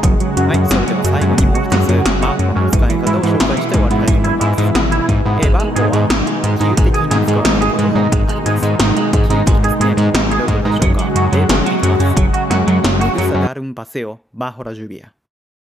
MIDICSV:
0, 0, Header, 1, 5, 480
1, 0, Start_track
1, 0, Key_signature, 5, "minor"
1, 0, Tempo, 674157
1, 23, Time_signature, 4, 2, 24, 8
1, 9592, End_track
2, 0, Start_track
2, 0, Title_t, "Clean electric guitar"
2, 0, Program_c, 0, 27
2, 24, Note_on_c, 0, 54, 78
2, 84, Note_off_c, 0, 54, 0
2, 143, Note_on_c, 0, 54, 97
2, 203, Note_off_c, 0, 54, 0
2, 263, Note_on_c, 0, 66, 72
2, 323, Note_off_c, 0, 66, 0
2, 383, Note_on_c, 0, 54, 73
2, 473, Note_off_c, 0, 54, 0
2, 502, Note_on_c, 0, 61, 96
2, 539, Note_off_c, 0, 61, 0
2, 622, Note_on_c, 0, 54, 104
2, 712, Note_off_c, 0, 54, 0
2, 742, Note_on_c, 0, 54, 77
2, 802, Note_off_c, 0, 54, 0
2, 862, Note_on_c, 0, 61, 77
2, 952, Note_off_c, 0, 61, 0
2, 982, Note_on_c, 0, 54, 77
2, 1042, Note_off_c, 0, 54, 0
2, 1101, Note_on_c, 0, 66, 75
2, 1162, Note_off_c, 0, 66, 0
2, 1222, Note_on_c, 0, 66, 73
2, 1258, Note_off_c, 0, 66, 0
2, 1340, Note_on_c, 0, 54, 73
2, 1401, Note_off_c, 0, 54, 0
2, 1460, Note_on_c, 0, 61, 97
2, 1497, Note_off_c, 0, 61, 0
2, 1580, Note_on_c, 0, 66, 99
2, 1671, Note_off_c, 0, 66, 0
2, 1700, Note_on_c, 0, 54, 75
2, 1762, Note_off_c, 0, 54, 0
2, 1820, Note_on_c, 0, 61, 74
2, 1911, Note_off_c, 0, 61, 0
2, 1941, Note_on_c, 0, 52, 76
2, 2002, Note_off_c, 0, 52, 0
2, 2060, Note_on_c, 0, 52, 96
2, 2121, Note_off_c, 0, 52, 0
2, 2182, Note_on_c, 0, 64, 70
2, 2243, Note_off_c, 0, 64, 0
2, 2301, Note_on_c, 0, 52, 72
2, 2392, Note_off_c, 0, 52, 0
2, 2421, Note_on_c, 0, 59, 97
2, 2458, Note_off_c, 0, 59, 0
2, 2540, Note_on_c, 0, 52, 103
2, 2632, Note_off_c, 0, 52, 0
2, 2662, Note_on_c, 0, 52, 73
2, 2722, Note_off_c, 0, 52, 0
2, 2780, Note_on_c, 0, 59, 78
2, 2871, Note_off_c, 0, 59, 0
2, 2902, Note_on_c, 0, 52, 78
2, 2962, Note_off_c, 0, 52, 0
2, 3019, Note_on_c, 0, 64, 72
2, 3081, Note_off_c, 0, 64, 0
2, 3139, Note_on_c, 0, 64, 77
2, 3177, Note_off_c, 0, 64, 0
2, 3258, Note_on_c, 0, 52, 75
2, 3320, Note_off_c, 0, 52, 0
2, 3379, Note_on_c, 0, 59, 94
2, 3417, Note_off_c, 0, 59, 0
2, 3499, Note_on_c, 0, 64, 93
2, 3591, Note_off_c, 0, 64, 0
2, 3620, Note_on_c, 0, 52, 70
2, 3681, Note_off_c, 0, 52, 0
2, 3740, Note_on_c, 0, 59, 69
2, 3831, Note_off_c, 0, 59, 0
2, 3859, Note_on_c, 0, 56, 79
2, 3921, Note_off_c, 0, 56, 0
2, 3980, Note_on_c, 0, 56, 91
2, 4041, Note_off_c, 0, 56, 0
2, 4099, Note_on_c, 0, 68, 72
2, 4161, Note_off_c, 0, 68, 0
2, 4220, Note_on_c, 0, 56, 71
2, 4312, Note_off_c, 0, 56, 0
2, 4341, Note_on_c, 0, 63, 98
2, 4378, Note_off_c, 0, 63, 0
2, 4459, Note_on_c, 0, 56, 102
2, 4551, Note_off_c, 0, 56, 0
2, 4580, Note_on_c, 0, 56, 72
2, 4641, Note_off_c, 0, 56, 0
2, 4701, Note_on_c, 0, 63, 75
2, 4792, Note_off_c, 0, 63, 0
2, 4820, Note_on_c, 0, 56, 79
2, 4881, Note_off_c, 0, 56, 0
2, 4941, Note_on_c, 0, 68, 75
2, 5002, Note_off_c, 0, 68, 0
2, 5060, Note_on_c, 0, 68, 77
2, 5097, Note_off_c, 0, 68, 0
2, 5181, Note_on_c, 0, 56, 73
2, 5242, Note_off_c, 0, 56, 0
2, 5302, Note_on_c, 0, 63, 97
2, 5338, Note_off_c, 0, 63, 0
2, 5420, Note_on_c, 0, 68, 98
2, 5512, Note_off_c, 0, 68, 0
2, 5542, Note_on_c, 0, 56, 73
2, 5603, Note_off_c, 0, 56, 0
2, 5662, Note_on_c, 0, 63, 75
2, 5753, Note_off_c, 0, 63, 0
2, 5781, Note_on_c, 0, 56, 82
2, 5842, Note_off_c, 0, 56, 0
2, 5900, Note_on_c, 0, 56, 94
2, 5962, Note_off_c, 0, 56, 0
2, 6022, Note_on_c, 0, 68, 72
2, 6083, Note_off_c, 0, 68, 0
2, 6141, Note_on_c, 0, 56, 75
2, 6232, Note_off_c, 0, 56, 0
2, 6261, Note_on_c, 0, 63, 96
2, 6298, Note_off_c, 0, 63, 0
2, 6383, Note_on_c, 0, 56, 97
2, 6473, Note_off_c, 0, 56, 0
2, 6502, Note_on_c, 0, 56, 76
2, 6562, Note_off_c, 0, 56, 0
2, 6622, Note_on_c, 0, 63, 78
2, 6712, Note_off_c, 0, 63, 0
2, 6742, Note_on_c, 0, 56, 81
2, 6803, Note_off_c, 0, 56, 0
2, 6863, Note_on_c, 0, 68, 73
2, 6923, Note_off_c, 0, 68, 0
2, 6984, Note_on_c, 0, 68, 75
2, 7020, Note_off_c, 0, 68, 0
2, 7104, Note_on_c, 0, 56, 76
2, 7164, Note_off_c, 0, 56, 0
2, 7225, Note_on_c, 0, 63, 101
2, 7260, Note_off_c, 0, 63, 0
2, 7343, Note_on_c, 0, 68, 94
2, 7433, Note_off_c, 0, 68, 0
2, 7464, Note_on_c, 0, 56, 78
2, 7523, Note_off_c, 0, 56, 0
2, 7582, Note_on_c, 0, 63, 76
2, 7672, Note_off_c, 0, 63, 0
2, 7703, Note_on_c, 0, 54, 85
2, 7763, Note_off_c, 0, 54, 0
2, 7822, Note_on_c, 0, 54, 94
2, 7883, Note_off_c, 0, 54, 0
2, 7944, Note_on_c, 0, 66, 71
2, 8003, Note_off_c, 0, 66, 0
2, 8062, Note_on_c, 0, 54, 78
2, 8153, Note_off_c, 0, 54, 0
2, 8183, Note_on_c, 0, 61, 98
2, 8219, Note_off_c, 0, 61, 0
2, 8303, Note_on_c, 0, 54, 107
2, 8393, Note_off_c, 0, 54, 0
2, 8421, Note_on_c, 0, 54, 75
2, 8482, Note_off_c, 0, 54, 0
2, 8541, Note_on_c, 0, 61, 75
2, 8632, Note_off_c, 0, 61, 0
2, 8663, Note_on_c, 0, 54, 79
2, 8723, Note_off_c, 0, 54, 0
2, 8783, Note_on_c, 0, 66, 73
2, 8843, Note_off_c, 0, 66, 0
2, 8902, Note_on_c, 0, 66, 76
2, 8939, Note_off_c, 0, 66, 0
2, 9023, Note_on_c, 0, 54, 75
2, 9083, Note_off_c, 0, 54, 0
2, 9140, Note_on_c, 0, 61, 100
2, 9178, Note_off_c, 0, 61, 0
2, 9261, Note_on_c, 0, 66, 105
2, 9352, Note_off_c, 0, 66, 0
2, 9383, Note_on_c, 0, 54, 78
2, 9443, Note_off_c, 0, 54, 0
2, 9503, Note_on_c, 0, 61, 75
2, 9592, Note_off_c, 0, 61, 0
2, 9592, End_track
3, 0, Start_track
3, 0, Title_t, "Analog synth pad"
3, 0, Program_c, 1, 89
3, 0, Note_on_c, 1, 56, 73
3, 22, Note_on_c, 1, 66, 86
3, 23, Note_on_c, 1, 49, 78
3, 23, Note_on_c, 1, 54, 75
3, 1923, Note_off_c, 1, 66, 0
3, 1924, Note_off_c, 1, 49, 0
3, 1924, Note_off_c, 1, 54, 0
3, 1944, Note_on_c, 1, 47, 82
3, 1944, Note_on_c, 1, 52, 75
3, 1944, Note_on_c, 1, 64, 85
3, 3834, Note_off_c, 1, 56, 0
3, 3844, Note_off_c, 1, 52, 0
3, 3844, Note_off_c, 1, 64, 0
3, 3863, Note_on_c, 1, 51, 73
3, 3863, Note_on_c, 1, 56, 71
3, 3864, Note_on_c, 1, 63, 90
3, 7675, Note_off_c, 1, 47, 0
3, 7675, Note_off_c, 1, 51, 0
3, 7675, Note_off_c, 1, 63, 0
3, 7700, Note_on_c, 1, 49, 80
3, 7700, Note_on_c, 1, 54, 73
3, 7700, Note_on_c, 1, 66, 85
3, 9592, Note_off_c, 1, 49, 0
3, 9592, Note_off_c, 1, 54, 0
3, 9592, Note_off_c, 1, 56, 0
3, 9592, Note_off_c, 1, 66, 0
3, 9592, End_track
4, 0, Start_track
4, 0, Title_t, "Analog synth bass"
4, 0, Program_c, 2, 38
4, 23, Note_on_c, 2, 30, 95
4, 112, Note_off_c, 2, 30, 0
4, 263, Note_on_c, 2, 42, 79
4, 352, Note_off_c, 2, 42, 0
4, 383, Note_on_c, 2, 42, 83
4, 472, Note_off_c, 2, 42, 0
4, 502, Note_on_c, 2, 30, 77
4, 592, Note_off_c, 2, 30, 0
4, 743, Note_on_c, 2, 42, 79
4, 832, Note_off_c, 2, 42, 0
4, 863, Note_on_c, 2, 42, 94
4, 952, Note_off_c, 2, 42, 0
4, 982, Note_on_c, 2, 30, 81
4, 1071, Note_off_c, 2, 30, 0
4, 1223, Note_on_c, 2, 42, 76
4, 1312, Note_off_c, 2, 42, 0
4, 1343, Note_on_c, 2, 42, 85
4, 1432, Note_off_c, 2, 42, 0
4, 1464, Note_on_c, 2, 30, 88
4, 1641, Note_off_c, 2, 30, 0
4, 1702, Note_on_c, 2, 42, 86
4, 1792, Note_off_c, 2, 42, 0
4, 1824, Note_on_c, 2, 42, 85
4, 1912, Note_off_c, 2, 42, 0
4, 1942, Note_on_c, 2, 32, 94
4, 2031, Note_off_c, 2, 32, 0
4, 2185, Note_on_c, 2, 44, 81
4, 2273, Note_off_c, 2, 44, 0
4, 2304, Note_on_c, 2, 44, 80
4, 2392, Note_off_c, 2, 44, 0
4, 2423, Note_on_c, 2, 32, 80
4, 2512, Note_off_c, 2, 32, 0
4, 2663, Note_on_c, 2, 44, 84
4, 2752, Note_off_c, 2, 44, 0
4, 2781, Note_on_c, 2, 44, 97
4, 2871, Note_off_c, 2, 44, 0
4, 2902, Note_on_c, 2, 32, 90
4, 3080, Note_off_c, 2, 32, 0
4, 3142, Note_on_c, 2, 44, 86
4, 3231, Note_off_c, 2, 44, 0
4, 3262, Note_on_c, 2, 44, 86
4, 3351, Note_off_c, 2, 44, 0
4, 3381, Note_on_c, 2, 32, 80
4, 3560, Note_off_c, 2, 32, 0
4, 3622, Note_on_c, 2, 44, 96
4, 3712, Note_off_c, 2, 44, 0
4, 3742, Note_on_c, 2, 44, 96
4, 3831, Note_off_c, 2, 44, 0
4, 3862, Note_on_c, 2, 32, 95
4, 3951, Note_off_c, 2, 32, 0
4, 4103, Note_on_c, 2, 44, 81
4, 4192, Note_off_c, 2, 44, 0
4, 4223, Note_on_c, 2, 44, 80
4, 4312, Note_off_c, 2, 44, 0
4, 4342, Note_on_c, 2, 32, 78
4, 4431, Note_off_c, 2, 32, 0
4, 4584, Note_on_c, 2, 44, 80
4, 4672, Note_off_c, 2, 44, 0
4, 4703, Note_on_c, 2, 44, 94
4, 4792, Note_off_c, 2, 44, 0
4, 4823, Note_on_c, 2, 32, 87
4, 4912, Note_off_c, 2, 32, 0
4, 5064, Note_on_c, 2, 44, 77
4, 5152, Note_off_c, 2, 44, 0
4, 5183, Note_on_c, 2, 44, 84
4, 5272, Note_off_c, 2, 44, 0
4, 5304, Note_on_c, 2, 32, 85
4, 5481, Note_off_c, 2, 32, 0
4, 5544, Note_on_c, 2, 44, 85
4, 5632, Note_off_c, 2, 44, 0
4, 5663, Note_on_c, 2, 44, 89
4, 5752, Note_off_c, 2, 44, 0
4, 5782, Note_on_c, 2, 32, 96
4, 5872, Note_off_c, 2, 32, 0
4, 6023, Note_on_c, 2, 44, 79
4, 6112, Note_off_c, 2, 44, 0
4, 6142, Note_on_c, 2, 44, 82
4, 6231, Note_off_c, 2, 44, 0
4, 6262, Note_on_c, 2, 32, 81
4, 6352, Note_off_c, 2, 32, 0
4, 6502, Note_on_c, 2, 44, 81
4, 6591, Note_off_c, 2, 44, 0
4, 6621, Note_on_c, 2, 44, 99
4, 6711, Note_off_c, 2, 44, 0
4, 6741, Note_on_c, 2, 32, 93
4, 6920, Note_off_c, 2, 32, 0
4, 6980, Note_on_c, 2, 44, 75
4, 7071, Note_off_c, 2, 44, 0
4, 7100, Note_on_c, 2, 44, 107
4, 7190, Note_off_c, 2, 44, 0
4, 7220, Note_on_c, 2, 32, 89
4, 7399, Note_off_c, 2, 32, 0
4, 7462, Note_on_c, 2, 44, 94
4, 7551, Note_off_c, 2, 44, 0
4, 7584, Note_on_c, 2, 44, 101
4, 7672, Note_off_c, 2, 44, 0
4, 7702, Note_on_c, 2, 30, 95
4, 7792, Note_off_c, 2, 30, 0
4, 7941, Note_on_c, 2, 42, 81
4, 8031, Note_off_c, 2, 42, 0
4, 8063, Note_on_c, 2, 42, 79
4, 8152, Note_off_c, 2, 42, 0
4, 8182, Note_on_c, 2, 30, 82
4, 8272, Note_off_c, 2, 30, 0
4, 8422, Note_on_c, 2, 42, 82
4, 8511, Note_off_c, 2, 42, 0
4, 8542, Note_on_c, 2, 42, 96
4, 8631, Note_off_c, 2, 42, 0
4, 8663, Note_on_c, 2, 30, 89
4, 8752, Note_off_c, 2, 30, 0
4, 8904, Note_on_c, 2, 42, 82
4, 8992, Note_off_c, 2, 42, 0
4, 9023, Note_on_c, 2, 42, 89
4, 9112, Note_off_c, 2, 42, 0
4, 9143, Note_on_c, 2, 30, 82
4, 9321, Note_off_c, 2, 30, 0
4, 9384, Note_on_c, 2, 42, 88
4, 9473, Note_off_c, 2, 42, 0
4, 9502, Note_on_c, 2, 42, 83
4, 9592, Note_off_c, 2, 42, 0
4, 9592, End_track
5, 0, Start_track
5, 0, Title_t, "Drums"
5, 23, Note_on_c, 9, 36, 125
5, 26, Note_on_c, 9, 42, 93
5, 94, Note_off_c, 9, 36, 0
5, 97, Note_off_c, 9, 42, 0
5, 145, Note_on_c, 9, 42, 38
5, 216, Note_off_c, 9, 42, 0
5, 264, Note_on_c, 9, 42, 70
5, 335, Note_off_c, 9, 42, 0
5, 386, Note_on_c, 9, 42, 41
5, 457, Note_off_c, 9, 42, 0
5, 505, Note_on_c, 9, 38, 112
5, 505, Note_on_c, 9, 42, 86
5, 576, Note_off_c, 9, 38, 0
5, 576, Note_off_c, 9, 42, 0
5, 624, Note_on_c, 9, 42, 38
5, 696, Note_off_c, 9, 42, 0
5, 745, Note_on_c, 9, 42, 66
5, 816, Note_off_c, 9, 42, 0
5, 865, Note_on_c, 9, 42, 39
5, 936, Note_off_c, 9, 42, 0
5, 982, Note_on_c, 9, 36, 121
5, 984, Note_on_c, 9, 42, 92
5, 1054, Note_off_c, 9, 36, 0
5, 1055, Note_off_c, 9, 42, 0
5, 1105, Note_on_c, 9, 42, 39
5, 1177, Note_off_c, 9, 42, 0
5, 1224, Note_on_c, 9, 38, 62
5, 1224, Note_on_c, 9, 42, 64
5, 1295, Note_off_c, 9, 38, 0
5, 1295, Note_off_c, 9, 42, 0
5, 1345, Note_on_c, 9, 42, 38
5, 1416, Note_off_c, 9, 42, 0
5, 1463, Note_on_c, 9, 38, 117
5, 1463, Note_on_c, 9, 42, 93
5, 1535, Note_off_c, 9, 38, 0
5, 1535, Note_off_c, 9, 42, 0
5, 1584, Note_on_c, 9, 42, 40
5, 1655, Note_off_c, 9, 42, 0
5, 1704, Note_on_c, 9, 42, 38
5, 1775, Note_off_c, 9, 42, 0
5, 1943, Note_on_c, 9, 36, 119
5, 1944, Note_on_c, 9, 42, 83
5, 2014, Note_off_c, 9, 36, 0
5, 2015, Note_off_c, 9, 42, 0
5, 2064, Note_on_c, 9, 42, 39
5, 2135, Note_off_c, 9, 42, 0
5, 2184, Note_on_c, 9, 42, 67
5, 2255, Note_off_c, 9, 42, 0
5, 2303, Note_on_c, 9, 42, 39
5, 2374, Note_off_c, 9, 42, 0
5, 2421, Note_on_c, 9, 38, 117
5, 2421, Note_on_c, 9, 42, 80
5, 2493, Note_off_c, 9, 38, 0
5, 2493, Note_off_c, 9, 42, 0
5, 2542, Note_on_c, 9, 42, 37
5, 2613, Note_off_c, 9, 42, 0
5, 2660, Note_on_c, 9, 42, 61
5, 2662, Note_on_c, 9, 36, 104
5, 2732, Note_off_c, 9, 42, 0
5, 2734, Note_off_c, 9, 36, 0
5, 2781, Note_on_c, 9, 42, 39
5, 2852, Note_off_c, 9, 42, 0
5, 2902, Note_on_c, 9, 42, 90
5, 2903, Note_on_c, 9, 36, 117
5, 2973, Note_off_c, 9, 42, 0
5, 2974, Note_off_c, 9, 36, 0
5, 3022, Note_on_c, 9, 42, 37
5, 3093, Note_off_c, 9, 42, 0
5, 3141, Note_on_c, 9, 42, 63
5, 3212, Note_off_c, 9, 42, 0
5, 3262, Note_on_c, 9, 42, 37
5, 3333, Note_off_c, 9, 42, 0
5, 3382, Note_on_c, 9, 38, 116
5, 3382, Note_on_c, 9, 42, 85
5, 3454, Note_off_c, 9, 38, 0
5, 3454, Note_off_c, 9, 42, 0
5, 3504, Note_on_c, 9, 42, 37
5, 3575, Note_off_c, 9, 42, 0
5, 3623, Note_on_c, 9, 36, 60
5, 3623, Note_on_c, 9, 42, 38
5, 3694, Note_off_c, 9, 36, 0
5, 3695, Note_off_c, 9, 42, 0
5, 3863, Note_on_c, 9, 36, 120
5, 3864, Note_on_c, 9, 42, 84
5, 3934, Note_off_c, 9, 36, 0
5, 3935, Note_off_c, 9, 42, 0
5, 3986, Note_on_c, 9, 42, 36
5, 4057, Note_off_c, 9, 42, 0
5, 4104, Note_on_c, 9, 42, 64
5, 4175, Note_off_c, 9, 42, 0
5, 4225, Note_on_c, 9, 42, 37
5, 4296, Note_off_c, 9, 42, 0
5, 4344, Note_on_c, 9, 38, 109
5, 4344, Note_on_c, 9, 42, 83
5, 4415, Note_off_c, 9, 38, 0
5, 4415, Note_off_c, 9, 42, 0
5, 4465, Note_on_c, 9, 42, 36
5, 4536, Note_off_c, 9, 42, 0
5, 4584, Note_on_c, 9, 42, 63
5, 4655, Note_off_c, 9, 42, 0
5, 4704, Note_on_c, 9, 42, 36
5, 4775, Note_off_c, 9, 42, 0
5, 4823, Note_on_c, 9, 36, 118
5, 4823, Note_on_c, 9, 42, 88
5, 4894, Note_off_c, 9, 36, 0
5, 4894, Note_off_c, 9, 42, 0
5, 4943, Note_on_c, 9, 42, 35
5, 5015, Note_off_c, 9, 42, 0
5, 5064, Note_on_c, 9, 38, 57
5, 5064, Note_on_c, 9, 42, 62
5, 5135, Note_off_c, 9, 38, 0
5, 5135, Note_off_c, 9, 42, 0
5, 5186, Note_on_c, 9, 42, 36
5, 5257, Note_off_c, 9, 42, 0
5, 5304, Note_on_c, 9, 38, 111
5, 5304, Note_on_c, 9, 42, 84
5, 5375, Note_off_c, 9, 38, 0
5, 5375, Note_off_c, 9, 42, 0
5, 5424, Note_on_c, 9, 42, 35
5, 5495, Note_off_c, 9, 42, 0
5, 5545, Note_on_c, 9, 42, 36
5, 5616, Note_off_c, 9, 42, 0
5, 5783, Note_on_c, 9, 36, 114
5, 5785, Note_on_c, 9, 42, 83
5, 5854, Note_off_c, 9, 36, 0
5, 5856, Note_off_c, 9, 42, 0
5, 5905, Note_on_c, 9, 42, 36
5, 5976, Note_off_c, 9, 42, 0
5, 6023, Note_on_c, 9, 42, 63
5, 6095, Note_off_c, 9, 42, 0
5, 6143, Note_on_c, 9, 42, 37
5, 6215, Note_off_c, 9, 42, 0
5, 6262, Note_on_c, 9, 38, 108
5, 6262, Note_on_c, 9, 42, 81
5, 6334, Note_off_c, 9, 38, 0
5, 6334, Note_off_c, 9, 42, 0
5, 6384, Note_on_c, 9, 42, 37
5, 6455, Note_off_c, 9, 42, 0
5, 6502, Note_on_c, 9, 36, 100
5, 6503, Note_on_c, 9, 42, 63
5, 6574, Note_off_c, 9, 36, 0
5, 6574, Note_off_c, 9, 42, 0
5, 6624, Note_on_c, 9, 42, 39
5, 6695, Note_off_c, 9, 42, 0
5, 6742, Note_on_c, 9, 36, 113
5, 6745, Note_on_c, 9, 42, 86
5, 6813, Note_off_c, 9, 36, 0
5, 6816, Note_off_c, 9, 42, 0
5, 6864, Note_on_c, 9, 42, 36
5, 6936, Note_off_c, 9, 42, 0
5, 6984, Note_on_c, 9, 42, 60
5, 7056, Note_off_c, 9, 42, 0
5, 7106, Note_on_c, 9, 42, 35
5, 7177, Note_off_c, 9, 42, 0
5, 7224, Note_on_c, 9, 38, 114
5, 7224, Note_on_c, 9, 42, 86
5, 7295, Note_off_c, 9, 38, 0
5, 7295, Note_off_c, 9, 42, 0
5, 7344, Note_on_c, 9, 42, 37
5, 7415, Note_off_c, 9, 42, 0
5, 7462, Note_on_c, 9, 36, 54
5, 7463, Note_on_c, 9, 42, 36
5, 7533, Note_off_c, 9, 36, 0
5, 7534, Note_off_c, 9, 42, 0
5, 7702, Note_on_c, 9, 36, 108
5, 7704, Note_on_c, 9, 42, 89
5, 7773, Note_off_c, 9, 36, 0
5, 7775, Note_off_c, 9, 42, 0
5, 7824, Note_on_c, 9, 42, 38
5, 7895, Note_off_c, 9, 42, 0
5, 7944, Note_on_c, 9, 42, 66
5, 8015, Note_off_c, 9, 42, 0
5, 8065, Note_on_c, 9, 42, 38
5, 8136, Note_off_c, 9, 42, 0
5, 8184, Note_on_c, 9, 38, 109
5, 8184, Note_on_c, 9, 42, 84
5, 8255, Note_off_c, 9, 38, 0
5, 8255, Note_off_c, 9, 42, 0
5, 8305, Note_on_c, 9, 42, 35
5, 8376, Note_off_c, 9, 42, 0
5, 8426, Note_on_c, 9, 42, 63
5, 8497, Note_off_c, 9, 42, 0
5, 8545, Note_on_c, 9, 42, 38
5, 8616, Note_off_c, 9, 42, 0
5, 8663, Note_on_c, 9, 36, 115
5, 8666, Note_on_c, 9, 42, 87
5, 8734, Note_off_c, 9, 36, 0
5, 8737, Note_off_c, 9, 42, 0
5, 8786, Note_on_c, 9, 42, 36
5, 8858, Note_off_c, 9, 42, 0
5, 8906, Note_on_c, 9, 38, 58
5, 8906, Note_on_c, 9, 42, 59
5, 8977, Note_off_c, 9, 38, 0
5, 8977, Note_off_c, 9, 42, 0
5, 9027, Note_on_c, 9, 42, 37
5, 9098, Note_off_c, 9, 42, 0
5, 9145, Note_on_c, 9, 38, 110
5, 9145, Note_on_c, 9, 42, 87
5, 9216, Note_off_c, 9, 38, 0
5, 9216, Note_off_c, 9, 42, 0
5, 9266, Note_on_c, 9, 42, 39
5, 9337, Note_off_c, 9, 42, 0
5, 9387, Note_on_c, 9, 42, 37
5, 9458, Note_off_c, 9, 42, 0
5, 9592, End_track
0, 0, End_of_file